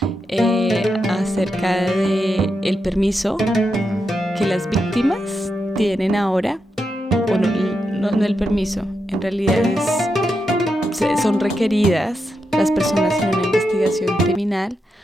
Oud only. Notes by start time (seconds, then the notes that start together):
0.38 A#3
0.70 A3
0.75 G3
0.84 A3
1.04 G3
1.46 G3
1.53 F3
1.87 G3
3.39 A3
3.47 A#3
3.55 A3
3.74 G3
4.09 F3
4.43 D#3
4.76 F3
4.92 G3
6.78 C4
7.12 A#3
7.27 A3
7.44 G3
9.48 A#3
9.52 A3 A#3
9.64 C4
9.76 D4
9.87 D#4
9.99 F4
10.15 G4
10.23 F4
10.29 G4
10.48 F4
10.60 F4
10.67 D#4
11.01 D4
11.18 C4
12.53 D#4
12.80 D4
12.96 D#4
13.10 D#4
13.22 F4
13.33 G4
13.43 G4
13.53 A4
14.07 G4
14.20 F4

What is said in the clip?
eh, acerca de el permiso que las víctimas tienen ahora, o no, no, no el permiso, en realidad es, son requeridas las personas en una investigación criminal